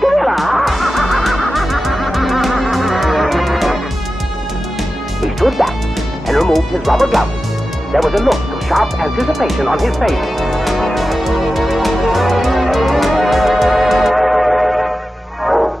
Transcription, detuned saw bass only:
0.67 F#1
0.97 F#1
1.26 F#1
1.55 F#1
1.85 F#1
2.14 F#1
2.44 F#1
2.73 F#2
3.03 C#2
3.32 C#2
3.62 F#1
3.91 F#1
4.20 F#1
4.50 F#1
4.79 F#1
5.09 F#1
5.38 A1
5.67 A1
5.97 A1
6.26 A1
6.56 A1
6.85 A1
7.14 A1
7.43 A2
7.73 B1
8.03 F#1
8.32 B1
8.61 B1
8.91 B1
9.20 B1
9.50 B1
9.79 B1
10.09 F#1
10.38 F#1
10.68 F#1
10.97 F#1
11.26 F#1
11.56 F#1
11.85 F#1
12.15 F#2
12.44 C#2
12.73 C#2
13.03 F#1
13.32 F#1
13.62 F#1
13.91 F#1

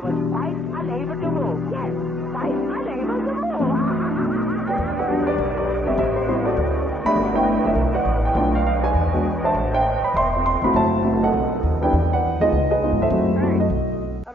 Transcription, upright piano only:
0.02 B2 E3 G3
0.07 D4
0.81 E3 F#3 B3
1.22 B2 E3 G3 D4
1.81 E3 F#3 B3
2.41 G3 B3 C4 D4 E4
2.99 A3 D4 E4 F#4
3.59 F#2 E3 A3 C4
3.89 F#4
4.00 E4
4.09 D4
4.15 B2 F#3
4.23 A3 D#4
4.67 B4 D5 G5
4.99 B4 D5 F#5
5.08 F#3 G3 B3 D4
5.27 G4 B4 D5
5.57 G4 B4 D5
5.86 G3 B3 C4 G4 E5
5.99 G4 C5 E5
6.16 C5
6.27 G3 B3 C4 E4 C5
6.45 F#4 A4 D5
7.04 A3 B3 D4 G4 D5 E5 B5
7.34 A3 B3 D4 E4 B4 E5 G5
7.66 B4 E5
7.94 B4 D5 F#5
8.25 G5
8.36 A3 B3 D4 F4 D5 G5
8.55 F5
8.67 F5
8.84 B4 D5 G#5
9.12 G#3 B3 D4 F#4
9.44 C5 E5 A5
9.74 C5 E5 G5
10.04 B5
10.16 E5 G5 C6
10.46 C6
10.63 A3 C4 E4 F#4 B5
10.75 C5 E5 A5
11.04 A3 C4 E4 F#4
11.23 A4 D#5 F#5
11.81 G3 B3 D4 E4 B4 D5 G5
12.13 B4 D5 F#5
12.40 G#3 B3 D#4 F4 G#4 B4 D#5
12.71 G#4 B4 D#5
12.82 G#3 B3 D#4 F4
13.02 A4 C5 E5
13.11 A3 C4 E4 F#4
13.41 A3 C4 E4 F#4
13.60 F#4 A4 D#5

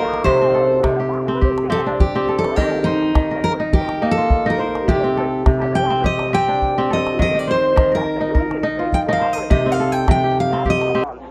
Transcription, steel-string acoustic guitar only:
Already playing: A#4
0.24 C5
1.72 A4
2.00 G4
2.39 A4
2.56 G4
2.84 D#4
3.44 A#4
3.73 G4
4.11 A4
4.50 A#4
4.89 G4
5.75 G5
6.06 D#5
6.34 G5
6.93 D#5
7.22 D#5
7.39 D5
7.51 C5
7.95 A#4
8.94 G5
9.13 F5
9.33 D#5
9.51 D#5
9.72 F5
9.92 G5
10.11 G5
10.40 F5
10.70 D#5

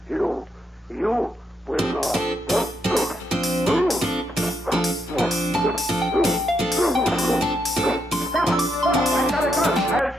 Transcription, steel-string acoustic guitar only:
1.79 F3 C4 D4 A4
2.14 F3 C4 D4 A4
2.49 F3 C4 D4 A4
2.84 F3 C4 D4 A4
3.31 F3 C4 D4 C5
3.66 F3 C4 D4 A4
4.01 F3 C4 D4 A4
4.37 F3 C4 D4 A4
4.72 F3 C4 D4 A4
5.18 F3 C4 D4 C5
5.54 F3 C4 D4 A4
5.89 F3 C4 D4 A4
6.24 F3 C4 D4 A4
6.59 F3 C4 D4 A4
7.06 F3 C4 D4 C5
7.41 F3 C4 D4 A4
7.76 F3 C4 D4 A4
8.11 F3 C4 D4 A4
8.46 F3 C4 D4 A4
8.94 F3 C4 D4 C5
9.29 F3 C4 D4 A4
9.64 F3 C4 D4 A4

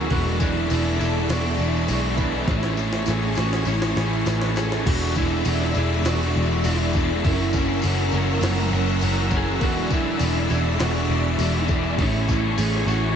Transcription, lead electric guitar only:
Already playing: G#4
0.13 F#4
0.40 E4
1.00 E4
1.31 F#4
2.51 E4
3.10 G#4
3.40 F#4
3.68 E4
4.57 G#4
4.88 F#4
5.17 E4
5.78 E4
6.07 F#4
6.65 E4
7.26 E4
7.54 C#4
8.16 A#3
9.37 G#4
9.63 F#4
9.94 E4
10.51 E4
10.81 F#4
12.02 E4
12.58 G#4
12.88 F#4

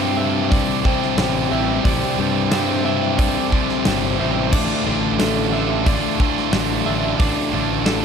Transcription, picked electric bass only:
Already playing: G2
1.19 A1
1.51 A1
1.85 A1
2.19 G2
3.86 G1
4.21 A1
4.53 A1
4.87 A1
6.53 A1
6.87 A1
7.20 A1
7.53 A1

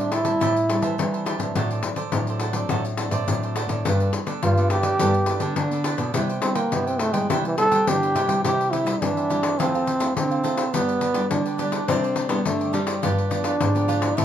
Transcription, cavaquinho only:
0.00 C5 E5 A5
0.12 G4 C5 E5 A5
0.25 C5 E5 A5
0.41 G4 C5 E5 A5
0.57 muted cavaquinho stroke
0.69 G4 C5 E5 A5
0.82 C5 E5 A5
1.14 C5 E5 A5
1.26 G4 C5 E5 A5
1.39 C5 E5 A5
1.56 F#4 A4 C5 D5
1.71 A4 C5 D5
1.84 muted cavaquinho stroke
1.96 A4 C5 D5
2.29 A4 C5 D5
2.41 F#4 A4 C5 D5
2.54 A4 C5 D5
2.70 F#4 A4 C5 D5
2.86 muted cavaquinho stroke
2.98 F#4 A4 C5 D5
3.12 A4 C5 D5
3.43 A4 C5 D5
3.56 F#4 A4 C5 D5
3.69 A4 C5 D5
3.85 G4 A4 B4 D5
4.00 A4 B4 D5
4.14 muted cavaquinho stroke
4.26 A4 B4 D5
4.57 A4 B4 D5
4.70 G4 A4 B4 D5
4.83 A4 B4 D5
5.00 G4 A4 B4 D5
5.14 muted cavaquinho stroke
5.28 G4 A4 B4 D5
5.41 A4 B4 D5
5.72 A4 B4 D5
5.84 G4 A4 B4 D5
5.97 A4 B4 D5
6.14 E4 B4 C5 G5
6.29 B4 C5 G5
6.42 muted cavaquinho stroke
6.55 B4 C5 G5
6.87 B4 C5 G5
7.00 E4 B4 C5 G5
7.13 B4 C5 G5
7.30 E4 B4 C5 G5
7.45 muted cavaquinho stroke
7.58 E4 B4 C5 G5
7.72 B4 C5 G5
8.03 B4 C5 G5
8.16 E4 B4 C5 G5
8.29 B4 C5 G5
8.45 E4 G4 C5 E5
8.73 E4 G4 C5 E5
8.86 E4 G4 C5 E5
9.17 G4 C5 E5
9.30 E4 G4 C5 E5
9.59 E4 A4 C5 F5
9.74 A4 C5 F5
9.86 E4 A4 C5 F5
10.00 E4 A4 C5 F5
10.31 A4 C5 F5
10.43 E4 A4 C5 F5
10.57 A4 C5 F5
10.73 D4 G4 B4 D5
11.01 D4 G4 B4 D5
11.14 D4 G4 B4 D5
11.45 G4 B4 D5
11.58 D4 G4 B4 D5
11.89 D4 G4 C5 D5
12.03 G4 C5 D5
12.15 D4 G4 C5 D5
12.29 D4 G4 C5 D5
12.60 G4 C5 D5
12.73 D4 G4 C5 D5
12.86 G4 C5 D5
13.02 F4 G4 B4 D5
13.30 F4 G4 B4 D5
13.44 F4 G4 B4 D5
13.75 G4 B4 D5
13.88 F4 G4 B4 D5
14.17 G4 C5 E5 A5

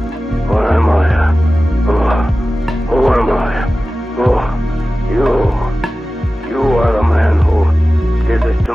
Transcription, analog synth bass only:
0.31 D#1
0.70 D#2
1.71 A#1
2.29 D#1
4.26 D#1
6.62 D#1
7.02 D#2
8.02 A#1
8.60 D#1

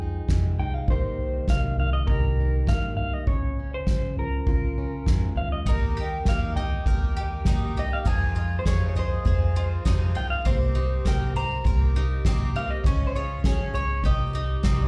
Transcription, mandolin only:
5.66 D#4
5.97 G4
6.27 A#4
6.57 D#5
6.87 A#4
7.17 G4
7.47 D#4
7.77 G4
8.06 D#4
8.36 F4
8.66 G#4
8.96 D#5
9.26 G#4
9.56 F4
9.86 D#4
10.15 F4
10.45 C4
10.75 D#4
11.06 A#4
11.36 C5
11.66 A#4
11.96 D#4
12.26 C4
12.56 D#4
12.86 C#4
13.16 F4
13.45 G#4
13.75 C#5
14.05 G4
14.35 D#4
14.64 C4

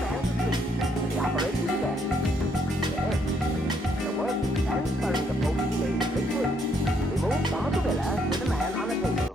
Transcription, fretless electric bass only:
0.23 A#1
0.68 A#1
1.10 G#1
1.54 A#1
2.12 F1
2.54 F1
2.98 F1
3.41 D#2
3.85 F1
4.42 C2
4.85 C2
5.29 C2
5.72 A#1
6.16 C2
6.73 F#1
7.16 F#1
7.60 F#1
8.02 E1
8.46 F#1
9.04 A#1

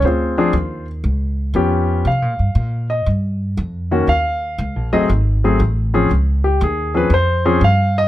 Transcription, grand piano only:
0.05 C4 F4 G#4 C5
0.38 F3 C4 D4 G#4
1.55 F3 B3 C#4 G4
2.07 F5
2.90 D#5
3.91 D#3 A#3 C#4 F#4
4.09 F5
4.93 F#3 A3 C4 G#4 D#5
5.44 F#3 A3 C4 G#4
5.94 F3 C4 C#4 G#4
6.44 G4
6.63 G#4
6.94 F3 C4 C#4 G#4 B4
7.14 C5
7.45 F3 C4 C#4 G#4
7.64 F5
7.98 D#5

